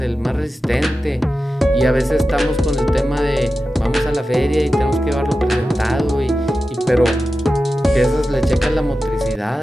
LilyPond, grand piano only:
\new Staff \with { instrumentName = "Grand piano" } { \time 4/4 \key fis \minor \tempo 4 = 154 r1 | cis''8 a'8. cis''8 b'16 b'4 a'8 cis''8 | a'8 cis''8. b'8 a'16 a'4 fis'4 | gis'8 e'8. gis'8 fis'16 fis'4 e'8 gis'8 |
e'8 gis'8. fis'8 e'16 e'4 gis'4 | cis''8 a'8. cis''8 b'16 b'4 a'8 cis''8 | }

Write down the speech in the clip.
el más resistente, y a veces estamos con el tema de vamos a la feria y tenemos que llevarlo presentado, y, y pero empiezas, le checas la motricidad